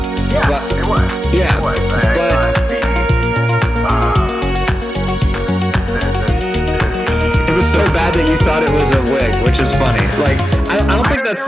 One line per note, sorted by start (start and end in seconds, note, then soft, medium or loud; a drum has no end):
0.00 0.67 F#3 medium
0.00 0.67 A#3 medium
0.00 0.67 C#4 medium
0.00 0.67 A#4 medium
0.00 4.11 A#4 medium
0.00 4.11 C#5 medium
0.00 1.99 F#5 medium
0.00 4.11 C#6 medium
0.00 closed hi-hat soft
0.17 0.39 F#1 loud
0.17 closed hi-hat medium
0.30 closed hi-hat soft
0.44 0.55 F#1 medium
0.44 kick loud
0.44 clap loud
0.44 closed hi-hat medium
0.57 closed hi-hat soft
0.70 0.92 F#1 loud
0.70 2.00 F#3 medium
0.70 2.00 A#3 medium
0.70 2.00 C#4 medium
0.70 2.00 A#4 medium
0.70 closed hi-hat medium
0.84 closed hi-hat soft
0.97 1.08 F#2 medium
0.97 kick loud
0.97 closed hi-hat medium
1.10 clap soft
1.10 closed hi-hat soft
1.23 1.45 C#2 medium
1.23 closed hi-hat soft
1.37 closed hi-hat soft
1.50 1.72 F#1 loud
1.50 kick loud
1.50 clap loud
1.50 closed hi-hat medium
1.63 closed hi-hat soft
1.76 1.98 F#1 medium
1.76 closed hi-hat medium
1.90 closed hi-hat soft
2.03 2.14 A#1 loud
2.03 2.15 F3 medium
2.03 2.84 C#5 loud
2.03 4.13 F5 medium
2.03 kick loud
2.03 closed hi-hat medium
2.16 2.28 A#3 medium
2.16 closed hi-hat soft
2.30 2.51 A#1 loud
2.30 2.37 C#4 medium
2.30 closed hi-hat medium
2.43 2.51 F4 medium
2.43 closed hi-hat soft
2.56 2.67 A#1 loud
2.56 2.61 F3 medium
2.56 kick loud
2.56 clap loud
2.56 closed hi-hat medium
2.69 2.77 A#3 loud
2.69 closed hi-hat soft
2.83 3.04 A#1 loud
2.83 2.90 C#4 medium
2.83 3.91 A#4 loud
2.83 clap medium
2.83 closed hi-hat medium
2.96 3.01 F4 medium
2.96 closed hi-hat soft
3.09 3.31 A#1 medium
3.09 3.21 F3 medium
3.09 kick loud
3.09 closed hi-hat medium
3.23 3.34 A#3 medium
3.23 closed hi-hat soft
3.36 3.58 A#2 medium
3.36 3.44 C#4 medium
3.36 closed hi-hat soft
3.49 3.57 F4 medium
3.49 closed hi-hat soft
3.62 3.84 A#1 medium
3.62 3.67 F3 medium
3.62 kick loud
3.62 clap loud
3.62 closed hi-hat medium
3.76 3.83 A#3 loud
3.76 closed hi-hat soft
3.89 4.11 A#1 loud
3.89 3.97 C#4 medium
3.89 4.17 G#4 medium
3.89 closed hi-hat medium
4.02 4.07 F4 medium
4.02 closed hi-hat soft
4.15 4.26 F#1 medium
4.15 4.27 F#3 medium
4.15 4.95 F#4 medium
4.15 9.43 A#4 medium
4.15 6.26 C#5 medium
4.15 6.26 F#5 medium
4.15 6.26 C#6 medium
4.15 kick loud
4.15 closed hi-hat medium
4.29 4.40 A#3 medium
4.29 closed hi-hat soft
4.42 4.64 F#1 loud
4.42 4.50 C#4 medium
4.42 closed hi-hat medium
4.55 4.63 F#4 medium
4.55 closed hi-hat soft
4.68 4.79 F#1 medium
4.68 4.73 F#3 medium
4.68 kick loud
4.68 clap loud
4.68 closed hi-hat medium
4.82 4.89 A#3 loud
4.82 closed hi-hat soft
4.95 5.17 F#1 loud
4.95 5.03 C#4 medium
4.95 closed hi-hat medium
5.08 5.13 F#4 medium
5.08 closed hi-hat soft
5.22 5.43 F#1 medium
5.22 5.33 F#3 medium
5.22 kick loud
5.22 closed hi-hat medium
5.35 5.46 A#3 medium
5.35 clap soft
5.35 closed hi-hat soft
5.48 5.70 F#2 medium
5.48 5.56 C#4 medium
5.48 closed hi-hat soft
5.61 5.69 F#4 medium
5.61 closed hi-hat soft
5.75 5.96 F#1 medium
5.75 5.79 F#3 medium
5.75 kick loud
5.75 clap loud
5.75 closed hi-hat medium
5.88 5.96 A#3 loud
5.88 closed hi-hat soft
6.01 6.23 F#1 loud
6.01 6.09 C#4 medium
6.01 closed hi-hat medium
6.14 6.19 F#4 medium
6.14 closed hi-hat soft
6.28 6.39 D#1 loud
6.28 6.39 D#3 medium
6.28 7.09 F#4 loud
6.28 8.38 D#5 medium
6.28 9.43 F#5 medium
6.28 8.38 D#6 medium
6.28 kick loud
6.28 closed hi-hat medium
6.41 6.53 F#3 medium
6.41 closed hi-hat soft
6.54 6.76 D#1 loud
6.54 6.62 A#3 medium
6.54 closed hi-hat medium
6.67 6.75 D#4 medium
6.67 closed hi-hat soft
6.81 6.92 D#1 medium
6.81 6.86 D#3 medium
6.81 kick loud
6.81 clap loud
6.81 closed hi-hat medium
6.94 7.02 F#3 medium
6.94 closed hi-hat soft
7.07 7.29 D#1 medium
7.07 7.15 A#3 medium
7.07 7.87 A#4 loud
7.07 clap medium
7.07 closed hi-hat medium
7.21 7.25 D#4 medium
7.21 closed hi-hat soft
7.34 7.56 D#1 medium
7.34 7.46 D#3 medium
7.34 kick loud
7.34 closed hi-hat medium
7.47 7.59 F#3 medium
7.47 closed hi-hat soft
7.61 7.82 D#2 loud
7.61 7.68 A#3 medium
7.61 closed hi-hat soft
7.74 7.82 D#4 medium
7.74 closed hi-hat soft
7.87 8.09 D#1 medium
7.87 7.92 D#3 medium
7.87 8.15 A#4 loud
7.87 kick loud
7.87 clap loud
7.87 closed hi-hat medium
8.00 8.08 F#3 loud
8.00 closed hi-hat soft
8.14 8.35 D#1 loud
8.14 8.22 A#3 medium
8.14 8.42 B4 loud
8.14 closed hi-hat medium
8.27 8.32 D#4 medium
8.27 closed hi-hat soft
8.40 8.51 F#1 loud
8.40 8.52 F#3 medium
8.40 8.68 A#4 loud
8.40 10.51 C#5 medium
8.40 10.50 C#6 medium
8.40 kick loud
8.40 closed hi-hat medium
8.54 8.65 A#3 medium
8.54 closed hi-hat soft
8.67 8.88 F#1 loud
8.67 8.75 C#4 medium
8.67 8.95 G#4 loud
8.67 closed hi-hat medium
8.80 8.88 F#4 medium
8.80 closed hi-hat soft
8.93 9.04 F#1 loud
8.93 8.98 F#3 medium
8.93 9.48 F#4 medium
8.93 kick loud
8.93 clap loud
8.93 closed hi-hat medium
9.06 9.14 A#3 loud
9.06 closed hi-hat soft
9.20 9.42 F#1 medium
9.20 9.28 C#4 medium
9.20 closed hi-hat medium
9.33 9.38 F#4 medium
9.33 closed hi-hat soft
9.46 9.68 C#2 medium
9.46 9.58 F3 medium
9.46 9.72 F4 medium
9.46 10.51 G#4 medium
9.46 10.52 F5 medium
9.46 kick loud
9.46 closed hi-hat medium
9.46 high tom medium
9.60 9.71 G#3 medium
9.60 clap soft
9.60 closed hi-hat soft
9.60 high tom medium
9.73 9.95 G#1 loud
9.73 9.81 C#4 medium
9.73 10.22 F4 medium
9.73 closed hi-hat soft
9.73 high tom medium
9.86 9.94 F4 medium
9.86 closed hi-hat soft
9.86 mid tom medium
9.99 10.10 C#2 loud
9.99 10.04 F3 medium
9.99 kick loud
9.99 clap loud
9.99 closed hi-hat medium
9.99 mid tom medium
10.12 10.20 G#3 loud
10.12 closed hi-hat soft
10.26 10.37 C#2 medium
10.26 10.34 C#4 medium
10.26 closed hi-hat medium
10.26 mid tom loud
10.39 10.44 F4 medium
10.39 closed hi-hat soft
10.39 mid tom medium
10.52 10.63 C#2 loud
10.52 10.64 E3 medium
10.52 11.15 G#3 medium
10.52 11.15 C#4 medium
10.52 11.15 E4 medium
10.52 11.15 G#4 medium
10.52 11.15 C#5 medium
10.52 11.15 E5 medium
10.52 11.15 G#5 medium
10.52 kick loud
10.52 closed hi-hat medium
10.52 riser medium
10.66 10.77 G#3 medium
10.66 closed hi-hat soft
10.79 11.01 C#2 loud
10.79 10.87 C#4 medium
10.79 closed hi-hat medium
10.92 11.00 E4 medium
10.92 closed hi-hat soft
11.05 11.15 C#2 medium
11.05 11.10 E3 medium
11.05 kick loud
11.05 clap loud
11.05 closed hi-hat medium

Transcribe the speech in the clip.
yeah, but- it was. yeah, it was. but- I, I thought the uh, the the eighties. it was so bad that you thought it was a wig, which is funny. Like, I, I don't think that's.